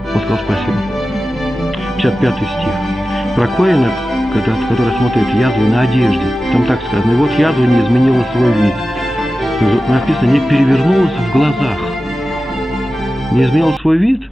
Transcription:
X:1
M:4/4
L:1/16
Q:1/4=140
K:G
V:1 name="Violin section"
d2 d2 d2 d2 d2 d2 d2 d2 | g2 g2 g2 g2 g2 g2 g2 g2 | g2 g2 g2 g2 g2 g2 g2 g2 | g2 g2 g2 g2 g2 g2 g2 g2 |
[K:F] g2 g2 g2 g2 g2 g2 g2 g2 | a2 a2 a2 a2 g2 g2 g2 g2 | e2 e2 e2 e2 f2 f2 f2 f2 | f2 f2 f2 f2 g2 g2 g2 g2 |]
V:2 name="Viola section"
[GB]2 [GB]2 [GB]2 [GB]2 [Ad]2 [Ad]2 [Ad]2 [Ad]2 | [Bd]2 [Bd]2 [Bd]2 [Bd]2 [Bd]2 [Bd]2 [Bd]2 [Bd]2 | [GB]2 [GB]2 [GB]2 [GB]2 [GB]2 [GB]2 [GB]2 [GB]2 | [EG]2 [EG]2 [EG]2 [EG]2 [EG]2 [EG]2 [EG]2 [EG]2 |
[K:F] [FG]2 [FG]2 [FG]2 [FG]2 [Ec]2 [Ec]2 [Ec]2 [Ec]2 | [Fc]2 [Fc]2 [Fc]2 [Fc]2 [GB]2 [GB]2 [GB]2 [GB]2 | [GB]2 [GB]2 [GB]2 [GB]2 [FA]2 [FA]2 [FA]2 [FA]2 | [FA]2 [FA]2 A2 F2 G2 A2 B2 c2 |]
V:3 name="Violin section"
E4 D4 C8 | B,4 D12 | E8 G8- | G4 A4 G4 A4- |
[K:F] A4 G8 E4 | F4 A4 G4 F4 | E4 G4 F8 | A12- A2 z2 |]
V:4 name="Cello section"
z4 B,2 G,2 A,2 G, E, D,2 E,2 | F,2 F, G, F,2 D, E, F,2 G,2 G,2 B,2 | z4 E2 C2 D2 C B, A,2 B,2 | C2 C D C2 A, B, C2 D2 C2 E2 |
[K:F] z4 D2 B,2 C2 B, A, G,2 B, D | z4 F2 D2 E2 D B, A,2 G, G, | C2 B,2 A,2 G,2 F,2 A, A, G,2 F,2 | D,4 C,8- C,2 z2 |]
V:5 name="Double bass section" clef=bass
G,,,2 G,,,2 G,,,2 G,,,2 F,,,2 F,,,2 F,,,2 F,,,2 | G,,,2 G,,,2 G,,,2 G,,,2 G,,,2 G,,,2 G,,,2 G,,,2 | C,,2 C,,2 C,,2 C,,2 B,,,2 B,,,2 B,,,2 B,,,2 | C,,2 C,,2 C,,2 C,,2 C,,2 C,,2 C,,2 C,,2 |
[K:F] B,,,2 B,,,2 B,,,2 B,,,2 B,,,2 B,,,2 B,,,2 B,,,2 | A,,,2 A,,,2 A,,,2 A,,,2 B,,,2 B,,,2 B,,,2 B,,,2 | C,,2 C,,2 C,,2 C,,2 D,,2 D,,2 D,,2 D,,2 | C,,2 C,,2 C,,2 C,,2 C,,2 C,,2 C,,2 C,,2 |]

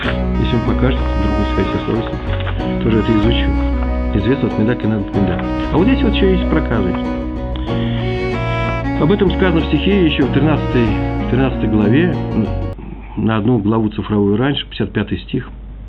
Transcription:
X:1
M:4/4
L:1/16
Q:"Swing 16ths" 1/4=94
K:B
V:1 name="Grand piano"
[B,FGd]4- [B,FGd] z3 [B,FGd]4- [B,FGd] z3 | [B,DFd]4- [B,DFd] z3 [B,DFd]4- [B,DFd] z3 | [B,DFd]4- [B,DFd] z3 [B,DF=d^d]4- [B,DF=d^d] z3 | [A,EFc]4- [A,EFc] z3 [A,EFc]4- [A,EFc] z3 |
[E,A,Fc]4- [E,A,Fc] z3 [A,EFc]4- [A,EFc] z3 |]
V:2 name="Nylon-string guitar"
[B,,D,F,B,FG] [F,B,FG]2 [F,B,FG] [B,,D,F,B,FG]2 [F,B,FG]4 [F,B,FG] [F,B,FG] [B,,D,F,B,FG] [F,B,FG] [F,B,FG] [F,B,FG] | [B,,D,F,B,DB] [F,B,DB]2 [F,B,DB] [B,,D,F,B,DB]2 [F,B,DB]4 [F,B,DB]2 [B,,D,F,B,DB] [F,B,DB] [F,B,DB] [F,B,DB] | [B,,D,F,B,DB]3 [F,B,DB] [B,,D,F,B,DB]2 [F,B,DB]4 [F,B,DB]2 [B,,D,F,B,DB] [F,B,DB] [F,B,DB] [F,B,DB] | [A,,E,A,CFA] [A,CFA]2 [A,CFA] [A,,E,A,CFA]2 [A,CFA]4 [A,CFA] [A,CFA] [A,,E,A,CFA] [A,CFA] [A,CFA] [A,CFA] |
[A,,E,A,CFA]3 [A,CFA] [A,,E,A,CFA]2 [A,CFA]4 [A,CFA] [A,CFA] [A,,E,A,CFA] [A,CFA] [A,CFA] [A,CFA] |]
V:3 name="Cello"
F,2 D2 B,2 D8 z2 | F,2 D2 C3 B,3 B,4 z2 | F,2 D2 C3 B,3 B,4 z2 | A,2 F2 E3 C3 C4 z2 |
F,2 D2 C2 G,2 A,6 z2 |]
V:4 name="Upright bass" clef=bass
B,,,3 B,,, B,,,6 B,,,4 F,,,2 | B,,,3 B,,, B,,,6 F,,,6 | B,,,3 B,,, B,,,6 B,,,4 B,,,2 | A,,,3 A,,, A,,,6 C,,6 |
A,,,3 A,,, A,,,6 A,,,4 F,,,2 |]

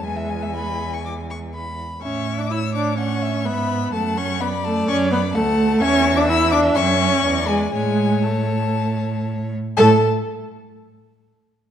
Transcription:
X:1
M:4/4
L:1/16
Q:1/4=122
K:A
V:1 name="Violin"
g12 z4 | c'3 d' e'2 d'2 c'4 b4 | a2 c'2 b2 a2 c'2 b2 a4 | c'3 d' e'2 d'2 c'6 g2 |
g4 a8 z4 | a2 z12 z2 |]
V:2 name="Violin"
g e g e b3 c' d'2 c'2 b4 | e4 c4 f2 e2 e4 | f4 d8 f4 | e12 d4 |
c12- c2 z2 | A2 z12 z2 |]
V:3 name="Viola"
G,12 z4 | C3 D E2 D2 C4 B,4 | A,2 C2 B,2 A,2 C2 B,2 A,4 | C3 D E2 D2 C6 G,2 |
G,4 A,8 z4 | A2 z12 z2 |]
V:4 name="Cello" clef=bass
E,,12- E,,2 z2 | A,,12 G,,4 | F,,8 F,,4 D,,4 | E,,8 F,,4 E,,4 |
A,,12- A,,2 z2 | A,,2 z12 z2 |]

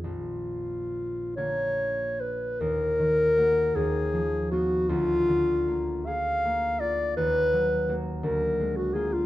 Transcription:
X:1
M:6/8
L:1/16
Q:3/8=53
K:Bbphr
V:1 name="Clarinet"
F6 d4 c2 | B6 A4 G2 | F6 f4 =d2 | c4 z2 B3 G A F |]
V:2 name="Harp"
[B,,,F]6 [=D,B,F]6 | E,,2 E,2 [B,G]2 E,,2 F,2 [CF]2 | =D,,2 =D,2 B,2 A2 B,2 F2 | E,,2 G,2 [B,G]2 =D,,2 A,2 [B,F]2 |]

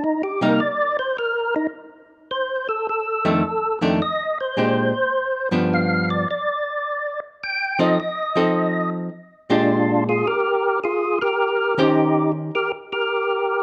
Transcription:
X:1
M:4/4
L:1/8
Q:"Swing" 1/4=106
K:Fdor
V:1 name="Tonewheel organ"
(3E G B d c B E z2 | c =A A3 z e c | c3 z f d d2- | d z g e e3 z |
z [DF]2 [FA] [GB]2 [FA] [GB]- | [GB] [EG]2 z [GB] [GB]3 |]
V:2 name="Hollow-body jazz guitar"
z [C,G,B,E] z6 | z3 [F,,E,=A,D] z [F,,E,A,D] z2 | [B,,A,DG] z2 [G,,F,_CD]3 z2 | z3 [F,CE=A] z [F,CEA]3 |
z [B,,A,DG]3 z4 | z [E,_DGc]3 z4 |]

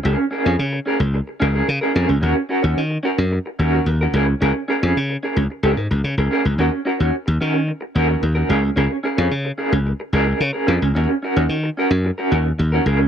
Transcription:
X:1
M:4/4
L:1/16
Q:1/4=110
K:Ebm
V:1 name="Clean electric guitar"
[DAB] z [DAB] [DAd] z2 [DAB] z3 [DAB] [DAB] z [DAB] [DAB] z | [DGB] z [DGB] [DGd] z2 [DGB] z3 [DGB] [DGB] z [DGB] [DAB] z | [DAB] z [DAB] [DAd] z2 [DAB] z2 [DAB] z3 [DAB] [DAB] z | [DGB] z [DGB] [DGd] z2 [DGB] z3 [DGB] [DGB] z [DGB] [DAB] z |
[DAB] z [DAB] [DAd] z2 [DAB] z3 [DAB] [DB] z [DAB] [DAB] z | [DGB] z [DGB] [DGd] z2 [DGB] z2 [DGB] [DGB] z2 [DGB] [DAB] z |]
V:2 name="Slap bass" clef=bass
D,, z2 F,, D,2 z D,,2 z D,,2 D, z F,, D,, | E,, z2 E,, E,2 z G,,2 z E,,2 E,,2 D,,2 | D,, z2 F,, D,2 z D,, z D,, A,, D,, D, D,, z D,, | E,, z2 E,, z E,, E,3 z E,,2 E,,2 D,,2 |
D,, z2 F,, D,2 z D,,2 z D,,2 D, z F,, D,, | E,, z2 E,, E,2 z G,,2 z E,,2 E,,2 D,,2 |]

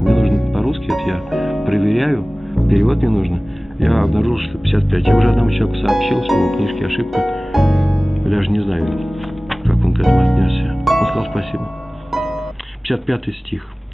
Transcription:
X:1
M:6/8
L:1/8
Q:3/8=48
K:G#m
V:1 name="Grand piano"
[Fc]2 [ca] [Fd]3- | [Fd]4 z2 | [Af]2 [Bg] [ca]2 [Af] | [cg]4- [cg] z |
[Af]2 [ec']3 [db] |]
V:2 name="Grand piano"
[D,A,C] z2 [D,A,C] z2 | [E,G,C] z2 [E,=G,C] z2 | [F,G,B,C]3 [F,A,B,C] z2 | [E,G,A,D]3 [E,G,A,D] z2 |
[D,A,C]6 |]
V:3 name="Fingered electric bass" clef=bass
B,,,6 | A,,,3 D,,2 =G,,, | G,,,6 | F,,,4- F,,, A,,, |
B,,,6 |]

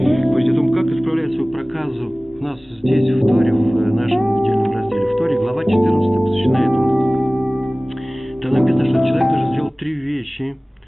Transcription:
X:1
M:4/4
L:1/16
Q:"Swing 16ths" 1/4=74
K:C
V:1 name="Clean electric guitar"
E12 z4 | z4 G4 B4 A4 | G6 z8 z2 |]
V:2 name="Felt piano"
z16 | z16 | z12 e g3 |]
V:3 name="Felt piano"
[C,G,B,DE]12- [C,G,B,DE]2 [C,G,B,DG]2 | [A,,G,B,CE]12 [G,,A,B,DF]4 | [C,G,B,DE]8- [C,G,B,DE]2 [C,G,B,DE]6 |]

